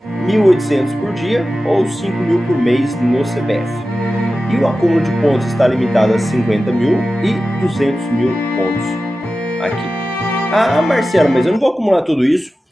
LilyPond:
<<
  \new Staff \with { instrumentName = "Cello" } { \time 4/4 \key bes \major \tempo 4 = 62 d'8 f'8 d'8 f'8 d'8 f'8 d'8 f'8 | bes'8 g'8 bes'8 g'8 bes'8 g'8 bes'8 g'8 | d'4. bes'8 g'4 a'4 | }
  \new Staff \with { instrumentName = "Cello" } { \time 4/4 \key bes \major bes8 d'8 bes8 d'8 bes8 d'8 bes8 d'8 | bes8 g8 bes8 g8 bes8 g8 bes8 g8 | bes8 bes8 bes8 bes8 bes8 bes8 bes8 bes8 | }
  \new Staff \with { instrumentName = "Cello" } { \clef bass \time 4/4 \key bes \major f8 d8 f8 d8 f8 d8 f8 d8 | g8 ees8 g8 ees8 g8 ees8 g8 ees8 | f8 f8 f8 f8 f8 f8 f8 f8 | }
  \new Staff \with { instrumentName = "Cello" } { \clef bass \time 4/4 \key bes \major bes,4 bes,4 bes,4 bes,4 | bes,4 bes,4 bes,4 bes,4 | bes,8 bes,8 bes,8 bes,8 bes,8 bes,8 bes,8 bes,8 | }
>>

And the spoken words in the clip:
1.800 por dia ou 5.000 por mês no CPF. E o acúmulo de pontos está limitado a 50 mil e 200 mil pontos aqui. Ah, Marcelo, mas eu não vou acumular tudo isso.